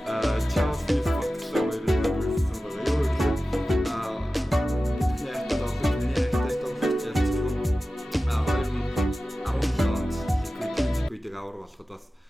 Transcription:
0.00 1.85 D3 medium
0.00 1.85 G3 medium
0.00 1.84 B3 medium
0.00 1.85 E4 medium
0.07 0.17 E5 medium
0.07 shaker soft
0.23 0.51 B1 medium
0.23 0.33 D5 medium
0.23 snare loud
0.40 shaker medium
0.56 0.84 E1 loud
0.56 0.69 G3 loud
0.56 0.69 B3 medium
0.56 0.69 D4 medium
0.56 0.69 E4 loud
0.56 0.66 D5 medium
0.56 kick loud
0.56 closed hi-hat medium
0.56 shaker medium
0.73 shaker medium
0.89 0.99 B4 medium
0.89 kick loud
0.89 snare loud
1.05 1.18 G3 medium
1.05 1.18 B3 medium
1.05 1.19 D4 medium
1.05 1.19 E4 medium
1.05 kick medium
1.05 shaker medium
1.22 1.32 B4 medium
1.22 closed hi-hat medium
1.22 shaker medium
1.39 shaker medium
1.55 1.68 G3 medium
1.55 1.68 B3 medium
1.55 1.68 D4 medium
1.55 1.68 E4 medium
1.55 1.65 A4 medium
1.55 shaker medium
1.72 shaker medium
1.88 2.30 F#1 loud
1.88 4.49 C#3 medium
1.88 4.49 F#3 medium
1.88 2.49 A3 medium
1.88 7.11 A3 medium
1.88 2.49 C#4 medium
1.88 4.49 E4 medium
1.88 2.49 E4 medium
1.88 2.49 F#4 loud
1.88 kick loud
1.88 closed hi-hat medium
1.88 shaker medium
2.04 high timbale medium
2.04 shaker medium
2.21 shaker medium
2.37 2.51 F#1 medium
2.37 kick medium
2.37 shaker medium
2.54 closed hi-hat medium
2.54 shaker medium
2.70 shaker soft
2.87 3.15 C#2 loud
2.87 snare loud
2.87 shaker medium
3.03 shaker medium
3.19 3.62 F#1 loud
3.19 3.33 A3 medium
3.19 3.33 C#4 medium
3.19 3.33 E4 medium
3.19 3.33 F#4 loud
3.19 kick medium
3.19 closed hi-hat medium
3.19 shaker medium
3.37 shaker medium
3.53 high timbale medium
3.53 shaker medium
3.69 3.83 F#1 medium
3.69 3.82 A3 medium
3.69 3.82 C#4 medium
3.69 3.82 E4 medium
3.69 3.82 F#4 medium
3.69 kick medium
3.69 shaker medium
3.86 snare medium
3.86 closed hi-hat medium
3.86 shaker medium
4.03 shaker medium
4.19 4.47 F#1 loud
4.35 snare loud
4.35 shaker medium
4.51 4.93 B1 loud
4.51 9.75 D3 medium
4.51 5.12 A3 loud
4.51 5.13 B3 medium
4.51 11.09 B3 medium
4.51 5.13 D4 medium
4.51 7.13 F#4 medium
4.51 5.13 F#4 loud
4.51 4.62 D5 loud
4.51 kick loud
4.51 closed hi-hat medium
4.51 shaker medium
4.68 shaker medium
4.85 shaker soft
5.01 5.15 G1 loud
5.01 5.11 F#5 medium
5.01 kick loud
5.01 shaker medium
5.18 closed hi-hat medium
5.18 shaker medium
5.34 5.44 E5 medium
5.34 shaker soft
5.51 5.79 F#1 loud
5.51 5.61 D5 medium
5.51 snare loud
5.67 shaker medium
5.83 6.11 B1 loud
5.83 5.96 A3 medium
5.83 5.96 B3 medium
5.83 5.97 D4 medium
5.83 5.97 F#4 loud
5.83 5.94 D5 medium
5.83 kick medium
5.83 closed hi-hat medium
5.83 shaker medium
6.00 shaker medium
6.17 6.27 B4 medium
6.17 kick medium
6.17 snare loud
6.33 6.46 A3 medium
6.33 6.46 B3 medium
6.33 6.46 D4 medium
6.33 6.46 F#4 medium
6.33 kick medium
6.33 shaker medium
6.49 6.60 B4 medium
6.49 closed hi-hat medium
6.49 shaker medium
6.66 shaker medium
6.82 6.95 A3 medium
6.82 6.95 B3 medium
6.82 6.95 D4 medium
6.82 6.96 F#4 medium
6.82 6.92 A4 medium
6.82 shaker medium
6.99 shaker medium
7.15 7.57 G1 loud
7.15 7.76 G3 medium
7.15 11.09 G3 medium
7.15 7.76 B3 medium
7.15 7.76 D4 medium
7.15 9.77 F#4 medium
7.15 7.76 F#4 loud
7.15 kick loud
7.15 closed hi-hat medium
7.15 shaker medium
7.32 shaker medium
7.48 shaker soft
7.65 7.79 G1 loud
7.65 kick loud
7.65 shaker medium
7.81 closed hi-hat medium
7.81 shaker medium
7.98 shaker medium
8.14 8.42 D2 medium
8.14 kick medium
8.14 snare loud
8.31 shaker medium
8.47 8.89 G1 loud
8.47 8.60 G3 medium
8.47 8.60 B3 medium
8.47 8.60 D4 medium
8.47 8.60 F#4 loud
8.47 kick medium
8.47 closed hi-hat medium
8.47 shaker medium
8.64 shaker medium
8.96 9.11 G1 medium
8.96 9.09 G3 medium
8.96 9.10 B3 medium
8.96 9.10 D4 medium
8.96 9.10 F#4 medium
8.96 kick medium
8.96 shaker medium
9.13 closed hi-hat medium
9.13 shaker medium
9.29 shaker medium
9.46 9.74 B1 medium
9.46 shaker medium
9.63 snare loud
9.63 shaker medium
9.78 10.21 E1 loud
9.78 11.09 D3 medium
9.78 10.39 G3 loud
9.78 10.40 B3 medium
9.78 10.40 D4 medium
9.78 11.09 E4 medium
9.78 10.40 E4 loud
9.78 9.89 D5 loud
9.78 kick loud
9.78 closed hi-hat medium
9.78 shaker medium
9.96 shaker medium
10.12 shaker medium
10.28 10.43 G1 loud
10.28 10.38 F#5 medium
10.28 kick loud
10.28 shaker medium
10.45 closed hi-hat medium
10.45 shaker medium
10.61 10.71 E5 medium
10.61 shaker soft
10.78 11.06 B1 medium
10.78 10.88 D5 medium
10.78 snare loud
10.94 shaker medium

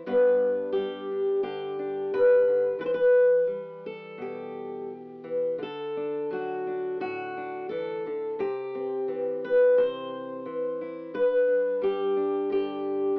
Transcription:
0.06 2.77 G2 medium
0.06 0.75 G3 soft
0.06 2.77 B3 soft
0.06 1.09 D4 soft
0.06 0.72 B4 medium
0.73 2.77 G3 medium
0.73 1.41 G4 medium
1.11 1.78 D4 soft
1.43 2.11 D3 medium
1.43 2.11 G4 medium
1.79 2.77 D4 soft
2.14 2.47 C3 medium
2.14 2.80 B4 medium
2.48 2.78 D3 medium
2.79 5.23 E3 medium
2.79 2.85 B4 medium
2.86 2.93 C5 medium
2.94 3.84 B4 medium
3.47 4.89 G3 soft
3.86 4.91 A4 medium
4.18 5.56 B2 medium
4.18 5.63 G4 medium
5.24 5.60 E3 soft
5.58 8.04 D3 medium
5.63 6.32 A4 medium
5.97 6.66 D4 soft
6.31 7.70 F#3 medium
6.31 7.00 F#4 medium
6.67 7.36 D4 soft
7.01 8.35 A2 medium
7.01 7.69 F#4 medium
7.37 8.36 D4 soft
7.69 8.06 E3 medium
7.69 8.39 A4 medium
8.06 8.40 D3 medium
8.39 9.09 C3 medium
8.39 10.12 G4 medium
8.75 11.10 C4 soft
9.08 10.44 E3 medium
9.44 9.78 B4 medium
9.77 10.46 C3 medium
9.77 11.14 C5 medium
10.46 11.14 E3 medium
10.81 11.11 E4 soft
11.14 13.19 G2 medium
11.14 11.83 B4 medium
11.48 12.15 D4 soft
11.81 13.19 G3 medium
11.81 12.51 G4 medium
12.17 13.19 D4 soft
12.50 13.15 D3 medium
12.50 13.17 G4 medium

